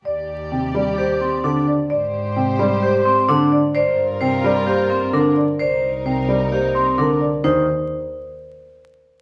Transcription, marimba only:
\new Staff \with { instrumentName = "Marimba" } { \time 4/4 \key ees \major \tempo 4 = 130 d''8 r8 g''8 d''8 c''8 r4 d''8 | d''8 r8 g''8 d''8 c''8 r4 d''8 | d''8 r8 g''8 d''8 c''8 r8 bes'8 d''8 | d''8 r8 g''8 d''8 c''8 r8 bes'8 d''8 |
c''8 r2. r8 | }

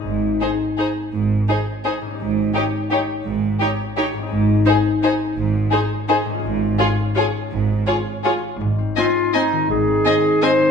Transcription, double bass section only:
\new Staff \with { instrumentName = "Double bass section" } { \clef bass \time 3/4 \key aes \major \tempo 4 = 166 aes,,4 r2 | aes,,4 r2 | aes,,4 r2 | aes,,4 r2 |
aes,,4 r2 | aes,,4 r2 | aes,,4 r2 | aes,,4 r2 |
aes,,4 r2 | aes,,4 r2 | }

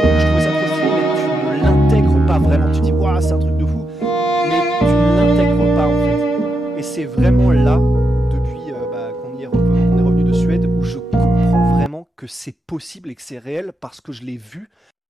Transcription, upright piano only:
\new Staff \with { instrumentName = "Upright piano" } { \time 3/4 \key ees \minor \tempo 4 = 76 ees4 <des' ees' ges'>4 <des' ees' ges'>4 | ees8 bes8 ees'4 bes4 | bes8 bes8 bes4 bes4 | ces'8 aes'8 bes'4 ces''4 |
bes8 ges'8 bes'4 <bes f''>8 <f' aes''>8 | }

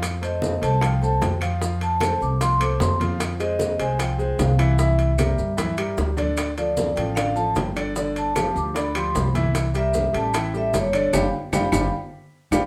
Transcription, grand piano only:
\new Staff \with { instrumentName = "Grand piano" } { \time 4/4 \key f \major \tempo 4 = 151 <f f' f''>8 <a a' c''>4 <a a' c''>8 <f f' f''>8 <a a' c''>4 <f f' f''>8 | <f f' f''>4 <a a' c''>4 <f f' f''>8 <a a' c''>4 <f f' f''>8~ | <f f' f''>8 <aes aes' c''>4 <aes aes' c''>8 <f f' f''>8 <aes aes' c''>4 <e e' e''>8 | <e e' e''>4 <g g' bes'>4 <e e' e''>8 <g g' bes'>4 <d d' d''>8~ |
<d d' d''>8 <f f' a'>4 <f f' a'>8 <d d' d''>8 <f f' a'>4 <d d' d''>8 | <d d' d''>4 <f f' g'>4 <d d' d''>8 <f f' g'>4 <e e' e''>8~ | <e e' e''>8 <g g' bes'>4 <g g' a'>8 <e e' e''>8 <g g' a'>4 <d d' d''>8 | <d' f' g'>8 r8 <d' f' g'>8 <d' f' g'>8 r4. <d' f' g'>8 | }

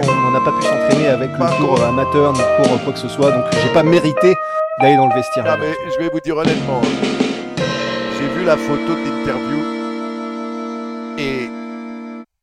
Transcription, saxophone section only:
\new Staff \with { instrumentName = "Saxophone section" } { \time 12/8 \key c \mixolydian \tempo 4. = 60 <bes d' e'>2. <a ees' g'>2. | <bes d' e'>4 r2. r8 <ces' ees' f'>4. | <bes d' e'>1. | }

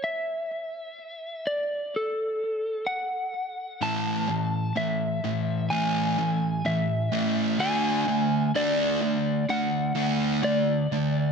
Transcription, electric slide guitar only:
\new Staff \with { instrumentName = "Electric slide guitar" } { \time 4/4 \key d \lydian \tempo 4 = 63 e''4. d''8 a'4 fis''4 | a''4 e''4 gis''4 e''4 | gis''4 d''4 fis''4 d''4 | }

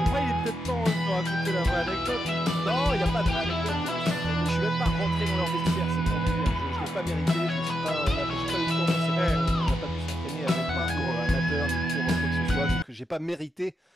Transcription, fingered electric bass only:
\new Staff \with { instrumentName = "Fingered electric bass" } { \clef bass \time 4/4 \key e \major \tempo 4 = 75 e,8 r16 e,16 e4 b,,8. e4~ e16~ | e16 e,8 r8 e,8 r16 e16 e,8 r16 e,8 gis,8 | e,8 r16 e,16 e4 b,,8. e4~ e16~ | e16 e,8 r8 e,8 r16 e16 e,8 r16 e,8 gis,8 | }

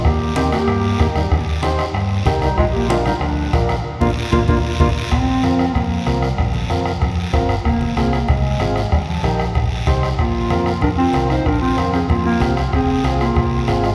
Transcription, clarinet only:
\new Staff \with { instrumentName = "Clarinet" } { \time 4/4 \key bes \mixolydian \tempo 4 = 189 g'4 g'8 g'4. g'8 ees'8~ | ees'8 r2. ees'8 | f'8 g'8 f'8 ees'8 d'2 | r8 f'8 r8 f'8 f'8 r8 f'8 r8 |
r1 | r1 | r1 | r1 |
f'2 bes'8 f'4 c''8 | bes'8 f'4 aes'8 f'8 f'4 r8 | aes'4. f'2 f'8 | }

